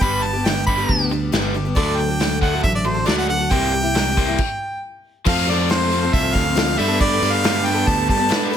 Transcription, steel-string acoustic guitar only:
0.01 G2 D3 G3 B3 D4 G4
0.33 G3 B3 D4 G4
0.45 G2 D3 G3 B3 D4 G4
0.78 G3 B3 D4 G4
1.00 G3 B3 D4 G4
1.10 G3 B3 D4 G4
1.32 G2 D3 G3 B3 D4 G4
1.54 G3 B3 D4 G4
1.65 G3 B3 D4 G4
1.75 D3 A3 D4 F#4 A4
2.08 D4 F#4 A4
2.19 D3 A3 D4 F#4 A4
2.53 D4 F#4 A4
2.74 D4 F#4 A4
2.84 A3 D4 F#4 A4
2.94 D4 F#4 A4
3.06 D3 A3 D4 F#4 A4
3.28 A3 D4 F#4 A4
3.39 D4 F#4 A4
3.51 C3 E3 G3 A#3 E4 G4
3.82 G3 A#3 E4 G4
3.94 C3 E3 G3 A#3 E4 G4
4.26 G3 A#3 E4 G4
5.25 F3 C4 F4 A4
5.47 F3 C4 F4 A4
5.69 F3 C4 F4 A4
5.90 F3 C4 F4 A4
6.02 C4 F4 A4
6.33 F3 C4 F4 A4
6.44 C4 F4 A4
6.55 F3 C4 F4 A4
6.76 A3 B3 D4 A4
6.88 A3 B3 D4 A4
7.00 G2 D3 A3 B3 D4 A4
7.21 A3 B3 D4 A4
7.43 G2 D3 A3 B3 D4 A4
7.64 A3 B3 D4 A4
7.74 A3 B3 D4 A4
8.07 A3 B3 D4 A4
8.18 A3 B3 D4 A4
8.28 G2 D3 A3 B3 D4 A4
8.50 A3 B3 D4

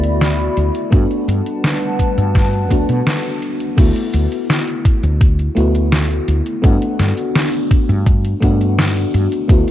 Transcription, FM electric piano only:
Already playing: A3 B3 E4 F#4
0.90 A3 B3 D4 F#4
2.69 A3 B3 D4 F#4
3.77 A3 B3 E4 F#4
5.55 A3 B3 E4 F#4
6.62 A3 B3 D4 F#4
8.40 A3 B3 D4 F#4
9.48 A3 B3 E4 F#4

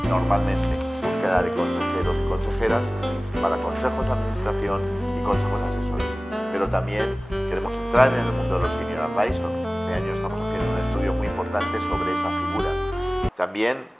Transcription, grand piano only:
0.03 F3 A#3 C4 D4 E4
1.02 A#2 F3 C4 D4 A4
1.56 F3 A#3 C4 D4 G4
2.67 G3 B3 D4 F#4 A4
3.33 G3 B3 D4 F#4 A4
5.32 G3 B3 D4 F#4 B4
5.97 G3 B3 D4 F#4 B4
7.94 A#3 C4 D4 F4 A4
8.60 A#2 C4 D4 F4 A4
10.59 A#2 C4 D4 F4 A4
11.25 A#3 C4 D4 F4 A4
13.22 G3 B3 D4 F#4 A4

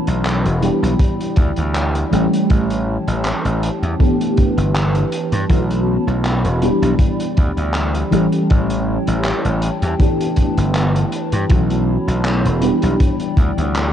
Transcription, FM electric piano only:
Already playing: E3 A3 B3 C#4 F#4
0.61 E3 G3 B3 D4 G4
2.11 E3 G3 A3 C#4 G4
3.98 E3 A3 B3 D4 G4
5.48 E3 A3 B3 C#4 F#4
6.61 E3 G3 B3 D4 G4
8.11 E3 G3 A3 C#4 G4
9.98 E3 A3 B3 D4 G4
11.49 E3 A3 B3 C#4 F#4
12.61 E3 G3 B3 D4 G4

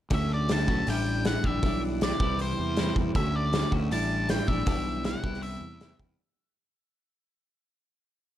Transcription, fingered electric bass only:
0.11 D2
0.68 B1
0.87 A1
1.44 A#1
1.63 B1
2.20 C2
2.59 E2
2.96 E2
3.15 D2
3.72 D2
3.91 A1
4.48 A#1
4.66 B1
5.24 C2
5.61 E2
6.00 E2

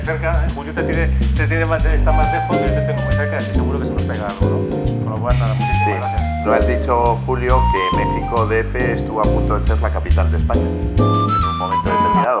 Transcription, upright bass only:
0.03 C2
0.47 D#2
0.92 C2
1.34 G#1
1.79 G1
2.23 A#1
2.66 C2
3.10 G2
3.54 D#2
3.97 F2
4.26 muted upright bass stroke
4.40 G2
4.69 muted upright bass stroke
4.84 A#2
5.29 C3
5.72 G2
6.16 D#2
6.60 D2
7.03 C2
7.48 A#1
7.76 muted upright bass stroke
7.92 F1
8.36 G1
8.80 C2
9.08 muted upright bass stroke
9.23 A#1
9.67 D2
10.09 D#2
10.53 E2
10.96 G#2
11.39 E2
11.84 F2
12.12 muted upright bass stroke

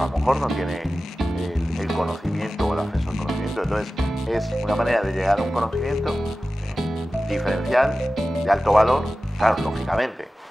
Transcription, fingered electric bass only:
0.16 D2
0.84 F2
1.20 F2
1.55 E2
2.25 G#2
2.59 G#2
2.94 A1
3.64 C2
3.99 C2
4.34 A1
5.03 C2
5.38 E2
5.73 E1
6.42 G#1
6.78 E2
7.13 A1
7.83 C2
8.18 E2
8.53 E1
9.23 G#1
9.40 E2
9.58 D2
9.75 B1
9.92 A1

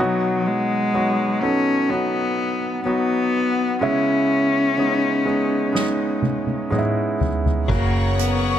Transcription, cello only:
0.00 F#3
0.47 G#3
1.42 C#4
1.90 B3
2.85 B3
3.80 C#4
7.70 A#3
8.18 B3

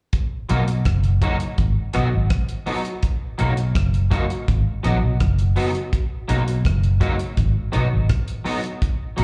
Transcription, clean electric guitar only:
0.49 F#3 A#3 D#4 F#4
1.22 F#3 A#3 D#4 F#4
1.94 F#3 B3 D#4 F#4
2.66 F#3 B3 D#4 F#4
3.38 F#3 A#3 D#4 F#4
4.11 F#3 A#3 D#4 F#4
4.83 F#3 B3 D#4 F#4
5.56 F#3 B3 D#4 F#4
6.28 F#3 A#3 D#4 F#4
7.01 F#3 A#3 D#4 F#4
7.72 F#3 B3 D#4 F#4
8.45 F#3 B3 D#4 F#4
9.17 F#3 A#3 D#4 F#4

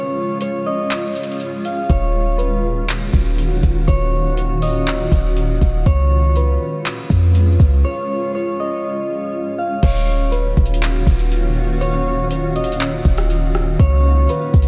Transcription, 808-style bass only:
1.90 D#1
3.13 D#1
3.63 D#1
3.88 D#1
5.12 D#1
5.61 D#1
5.86 C#2
7.10 F2
7.60 C#2
9.83 D#1
10.57 D#1
11.07 D#1
13.05 D#1
13.80 C#2
14.54 C#2

